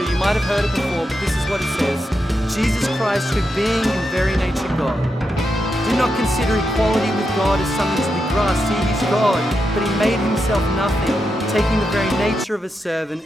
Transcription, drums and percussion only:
0.06 kick, ride
0.24 kick, ride
0.58 kick, ride
0.75 snare, ride
1.10 ride
1.27 kick, ride
1.62 ride
1.79 snare, ride
2.12 kick, ride
2.30 kick, ride
2.63 kick, ride
2.81 snare, ride
3.15 ride
3.32 kick, ride
3.66 ride
3.84 snare, ride
4.17 kick, ride
4.35 kick, snare
4.54 snare
4.70 high tom
4.78 high tom
4.87 mid tom
5.04 mid tom
5.21 floor tom
5.29 floor tom
5.38 kick, ride
5.72 ride
5.90 snare, ride
6.24 kick, ride
6.42 kick, ride
6.76 kick, ride
6.93 snare, ride
7.28 ride
7.45 kick, ride
7.79 ride
7.96 snare, ride
8.30 kick, ride
8.48 kick, ride
8.82 kick, ride
9.00 snare, ride
9.33 ride
9.51 kick, ride
9.85 ride
10.03 snare, ride
10.37 kick, ride
10.55 kick, ride
10.88 kick, ride
11.06 snare, ride
11.40 ride
11.58 kick, ride
11.92 ride
12.10 snare, ride

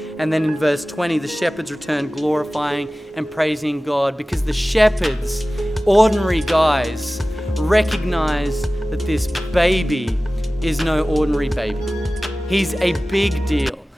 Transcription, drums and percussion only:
0.02 closed hi-hat
0.38 closed hi-hat
0.49 cross-stick
0.56 closed hi-hat
0.74 closed hi-hat
1.10 closed hi-hat
1.45 closed hi-hat
1.81 closed hi-hat
1.92 cross-stick
1.99 closed hi-hat
2.18 closed hi-hat
2.53 closed hi-hat
4.33 kick, cross-stick, closed hi-hat
4.51 cross-stick
4.69 closed hi-hat
4.87 closed hi-hat
4.97 shaker
5.05 clap, closed hi-hat
5.41 closed hi-hat
5.59 closed hi-hat
5.76 kick, cross-stick, closed hi-hat
5.95 cross-stick
6.13 closed hi-hat
6.30 kick, closed hi-hat
6.41 shaker
6.49 clap, closed hi-hat
6.84 closed hi-hat
7.03 closed hi-hat
7.20 kick, cross-stick, closed hi-hat
7.38 cross-stick
7.56 closed hi-hat
7.74 closed hi-hat
7.85 shaker
7.92 clap, closed hi-hat
8.28 closed hi-hat
8.46 closed hi-hat
8.64 kick, cross-stick, closed hi-hat
8.82 cross-stick
9.00 closed hi-hat
9.18 kick, closed hi-hat
9.28 shaker
9.36 clap, closed hi-hat
9.72 closed hi-hat
9.90 closed hi-hat
10.08 kick, cross-stick, closed hi-hat
10.26 cross-stick
10.44 closed hi-hat
10.62 closed hi-hat
10.73 shaker
10.80 clap, closed hi-hat
11.16 closed hi-hat
11.34 closed hi-hat
11.51 kick, cross-stick, closed hi-hat
11.70 cross-stick
11.88 closed hi-hat
12.05 kick, closed hi-hat
12.16 shaker
12.23 clap, closed hi-hat
12.59 closed hi-hat
12.77 closed hi-hat
12.95 kick, cross-stick, closed hi-hat
13.13 cross-stick
13.31 closed hi-hat
13.49 closed hi-hat
13.60 shaker

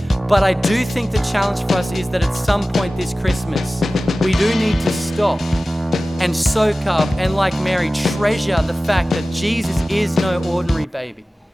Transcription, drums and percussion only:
0.10 kick, closed hi-hat
0.37 kick, closed hi-hat
0.63 snare, closed hi-hat
0.90 closed hi-hat
1.03 closed hi-hat
1.16 kick, closed hi-hat
1.30 closed hi-hat
1.42 closed hi-hat
1.69 snare, closed hi-hat
1.82 closed hi-hat
1.95 closed hi-hat
2.22 kick, closed hi-hat
2.35 closed hi-hat
2.48 kick, closed hi-hat
2.62 closed hi-hat
2.74 snare, closed hi-hat
3.01 closed hi-hat
3.28 kick, snare
3.56 snare
3.82 snare
3.95 snare
4.08 snare
4.21 snare
4.33 kick, crash
4.59 open hi-hat
4.73 kick
4.86 snare, open hi-hat
5.13 open hi-hat
5.39 open hi-hat
5.53 kick, snare
5.66 open hi-hat
5.92 snare, open hi-hat
6.19 open hi-hat
6.46 kick, open hi-hat
6.72 open hi-hat
6.98 snare, open hi-hat
7.12 kick
7.25 kick, open hi-hat
7.51 open hi-hat
7.66 snare
7.78 open hi-hat
8.04 snare, open hi-hat
8.31 open hi-hat
8.57 kick, open hi-hat
8.84 open hi-hat
8.97 kick
9.11 snare, open hi-hat
9.37 open hi-hat
9.64 open hi-hat
9.77 kick, snare
9.90 open hi-hat
10.16 snare, open hi-hat
10.43 open hi-hat
10.69 kick, open hi-hat

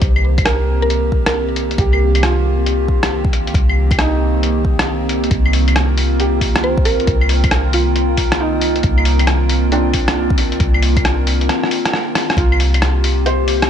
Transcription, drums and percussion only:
0.02 kick, closed hi-hat
0.16 claves
0.38 kick, closed hi-hat, claves
0.46 cross-stick, closed hi-hat
0.90 closed hi-hat
1.12 kick
1.26 cross-stick, closed hi-hat
1.56 closed hi-hat
1.71 closed hi-hat
1.78 kick, closed hi-hat
1.93 claves
2.15 closed hi-hat, claves
2.23 cross-stick, closed hi-hat
2.66 closed hi-hat
2.88 kick
3.03 cross-stick, closed hi-hat
3.25 kick
3.33 closed hi-hat
3.47 closed hi-hat
3.54 kick, closed hi-hat
3.69 claves
3.91 kick, closed hi-hat, claves
3.99 cross-stick, closed hi-hat
4.43 closed hi-hat
4.65 kick
4.79 cross-stick, closed hi-hat
5.09 closed hi-hat
5.24 closed hi-hat
5.31 kick, closed hi-hat
5.46 claves
5.53 open hi-hat
5.68 closed hi-hat, claves
5.76 cross-stick, closed hi-hat
5.98 open hi-hat
6.20 closed hi-hat
6.41 kick, open hi-hat
6.56 cross-stick, closed hi-hat
6.78 kick
6.85 open hi-hat
7.00 closed hi-hat
7.07 kick, closed hi-hat
7.21 claves
7.29 open hi-hat
7.44 kick, closed hi-hat, claves
7.51 cross-stick, closed hi-hat
7.73 open hi-hat
7.96 closed hi-hat
8.17 kick, open hi-hat
8.32 cross-stick, closed hi-hat
8.61 open hi-hat
8.76 closed hi-hat
8.83 kick, closed hi-hat
8.98 claves
9.05 open hi-hat
9.19 closed hi-hat, claves
9.27 cross-stick, closed hi-hat
9.49 open hi-hat
9.72 closed hi-hat
9.94 kick, open hi-hat
10.08 cross-stick, closed hi-hat
10.30 kick
10.38 open hi-hat
10.52 closed hi-hat
10.60 kick, closed hi-hat
10.74 claves
10.83 open hi-hat
10.97 kick, closed hi-hat, claves
11.05 cross-stick, closed hi-hat
11.27 open hi-hat
11.41 closed hi-hat
11.49 cross-stick, closed hi-hat
11.64 cross-stick
11.71 open hi-hat
11.86 cross-stick, closed hi-hat
11.93 cross-stick
12.15 cross-stick, open hi-hat
12.30 cross-stick, closed hi-hat
12.37 kick, closed hi-hat
12.52 claves
12.60 open hi-hat
12.74 closed hi-hat, claves
12.82 cross-stick, closed hi-hat
13.04 open hi-hat
13.26 closed hi-hat
13.48 open hi-hat
13.62 cross-stick, closed hi-hat

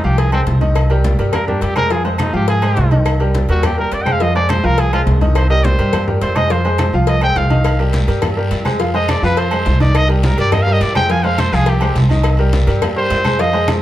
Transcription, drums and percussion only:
0.04 high conga
0.18 cowbell, high conga, low agogo
0.32 high conga, low agogo, claves
0.47 cowbell, high conga
0.61 high conga, low agogo
0.75 cowbell, low agogo, claves
0.90 high conga, low agogo
1.04 cowbell, high conga
1.19 high conga, low agogo
1.33 cowbell, high conga, low conga, low agogo, claves
1.48 high conga, low conga
1.61 cowbell, high conga, low agogo
1.76 high conga, low agogo, claves
1.90 cowbell, high conga
2.05 high conga, low agogo
2.18 cowbell, high conga, low agogo, claves
2.35 high conga
2.48 cowbell, high conga, low agogo
2.62 high conga, low agogo, claves
2.76 cowbell, high conga, low timbale
2.91 high conga, low agogo
3.06 cowbell, low agogo, claves
3.20 high conga, low agogo
3.35 cowbell, high conga
3.49 high conga, low agogo
3.63 cowbell, high conga, low conga, low agogo, claves
3.78 high conga
3.92 cowbell, high conga, low agogo
4.06 high conga, low agogo, claves
4.20 cowbell, high conga
4.36 high conga, low agogo
4.49 cowbell, high conga, low agogo, claves
4.65 high conga
4.78 cowbell, high conga, low agogo
4.93 high conga, low agogo, claves
5.07 cowbell, high conga, low timbale
5.21 high conga, low agogo
5.35 cowbell, low agogo, claves
5.50 high conga, low agogo
5.64 cowbell, high conga
5.79 low agogo
5.93 cowbell, high conga, low conga, low agogo, claves
6.08 high conga, low conga
6.21 cowbell, high conga, low timbale, low agogo
6.36 high conga, low agogo, claves
6.50 cowbell, high conga
6.65 high conga, low agogo
6.78 cowbell, high conga, low agogo, claves
6.94 high conga
7.07 cowbell, high conga, low agogo
7.21 high conga, low agogo, claves
7.36 cowbell, high conga, low timbale
7.50 high conga, low agogo
7.64 cowbell, high conga, low agogo, long guiro, claves
7.79 high conga, low agogo
7.93 cowbell, high conga, short guiro
8.08 high conga, low agogo, short guiro
8.22 cowbell, high conga, low conga, low agogo, long guiro, claves
8.37 high conga
8.51 cowbell, high conga, low timbale, low agogo, short guiro
8.65 high conga, low agogo, short guiro, claves
8.80 cowbell, high conga, long guiro
8.94 high conga, low agogo
9.09 cowbell, high conga, low agogo, short guiro, claves
9.24 high conga, short guiro
9.37 cowbell, high conga, low agogo, long guiro
9.51 high conga, low agogo, claves
9.66 cowbell, high conga, low timbale, short guiro
9.80 high conga, low agogo, short guiro
9.95 cowbell, high conga, low agogo, long guiro, claves
10.10 high conga, low agogo
10.23 cowbell, high conga, short guiro
10.38 high conga, low agogo, short guiro
10.52 cowbell, high conga, low conga, low agogo, long guiro, claves
10.67 high conga
10.81 cowbell, high conga, low timbale, low agogo, short guiro
10.95 high conga, low agogo, short guiro, claves
11.10 cowbell, high conga, long guiro
11.23 high conga, low agogo
11.38 cowbell, high conga, low agogo, short guiro, claves
11.53 high conga, short guiro
11.66 cowbell, high conga, low agogo, long guiro
11.81 high conga, low agogo, claves
11.95 cowbell, high conga, low timbale, short guiro
12.09 high conga, low agogo, short guiro
12.23 cowbell, high conga, low agogo, long guiro, claves
12.38 high conga, low agogo
12.53 cowbell, high conga, short guiro
12.67 high conga, low agogo, short guiro
12.82 cowbell, high conga, low conga, low agogo, long guiro, claves
12.96 high conga
13.10 cowbell, high conga, low timbale, low agogo, short guiro
13.25 high conga, low agogo, short guiro, claves
13.39 cowbell, high conga, long guiro
13.53 high conga, low agogo
13.68 cowbell, high conga, low agogo, short guiro, claves

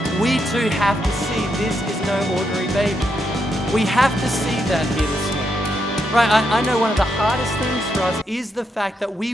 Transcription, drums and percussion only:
0.05 snare, ride
0.39 snare, ride
0.72 snare, ride
1.05 kick, snare
1.21 snare
1.37 snare
1.53 snare
1.71 snare
1.87 snare
2.04 snare
2.20 snare
2.36 snare
2.53 snare
2.69 snare
2.86 snare
3.02 kick, snare
3.18 snare
3.35 snare
3.52 snare
3.68 snare
3.84 snare
4.01 snare
4.17 snare
4.25 snare
4.33 snare
4.41 snare
4.49 snare
4.58 snare
4.66 snare
4.74 snare
4.82 snare
4.91 snare
4.99 kick, crash
5.32 ride
5.65 ride
5.98 snare, ride
6.31 ride
6.64 ride
6.97 kick, ride
7.30 ride
7.62 ride
7.95 snare, ride

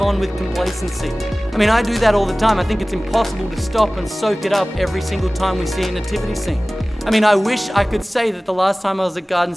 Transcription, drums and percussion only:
0.03 kick
0.55 closed hi-hat
0.67 clap
0.88 closed hi-hat
0.96 closed hi-hat
1.00 closed hi-hat, open hi-hat
1.07 closed hi-hat
1.11 closed hi-hat
1.20 closed hi-hat
1.32 kick
1.53 snare
1.64 kick
1.85 closed hi-hat
1.97 clap
2.29 open hi-hat
2.49 snare, closed hi-hat
2.61 kick
3.14 closed hi-hat
3.25 clap
3.58 kick, snare
3.78 closed hi-hat
4.11 closed hi-hat
4.43 closed hi-hat
4.55 clap
4.75 kick
4.87 open hi-hat
5.07 closed hi-hat
5.19 kick
5.40 closed hi-hat
5.72 closed hi-hat
5.84 clap
6.04 closed hi-hat
6.16 open hi-hat
6.37 closed hi-hat
6.48 kick
6.69 snare, closed hi-hat
6.80 kick
7.01 closed hi-hat
7.13 clap
7.45 open hi-hat
7.65 snare, closed hi-hat
7.77 kick

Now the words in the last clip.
on with complacency. I mean, I do that all the time. I think it's impossible to stop and soak it up every single time we see a nativity scene. I mean, I wish I could say that the last time I was at Garden